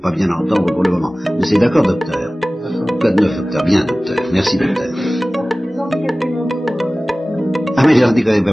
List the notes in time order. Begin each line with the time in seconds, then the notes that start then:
0.38 F#3 B3 D#4 A#4 D#5
0.56 B4
0.68 C#5
0.85 cross-stick
1.24 E3 B3 D#4 G#4 D#5
1.29 G#4
1.43 cross-stick
1.55 B4
1.85 B4
2.01 cross-stick
2.14 B4
2.43 B4, cross-stick
2.69 F#3 B3 D4 A#4 D#5
2.74 A#4
2.79 D#4
2.89 B4
3.01 C#5
3.18 cross-stick
3.60 D#5
3.86 G3 B3 E4 F#4 B4 E5
3.91 G4
4.18 B4, cross-stick
4.47 B4, cross-stick
4.76 B4
5.04 F#3 B3 D#4 A#4 D#5
5.22 B4
5.34 C#5
5.51 cross-stick
5.90 E3 B3 D#4 G#4 D#5
5.95 G#4
6.09 cross-stick
6.22 B4
6.51 B4
6.67 C#5, cross-stick
6.80 B4 D#5
6.97 E5
7.09 B4 C#5, cross-stick
7.26 D#5
7.36 F#3 B3 D#4 A#4
7.41 A#4
7.55 B4
7.67 C#5
7.84 cross-stick